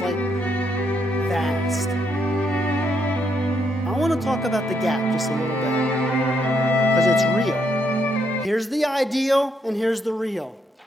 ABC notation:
X:1
M:12/8
L:1/8
Q:3/8=57
K:G
V:1 name="Cello"
G F G G E F G F E D z2 | E3 A2 c e3 d2 c |]
V:2 name="Cello"
B,3 B,3 B,3 B,3 | A,3 C3 A,3 A,3 |]
V:3 name="Cello"
B,6 D3 B, C B, | A,3 C3 B, A, G, A,3 |]
V:4 name="Cello" clef=bass
G,,12 | C,12 |]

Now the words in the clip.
like vast. I want to talk about the gap just a little bit because it's real. Here's the ideal, and here's the real.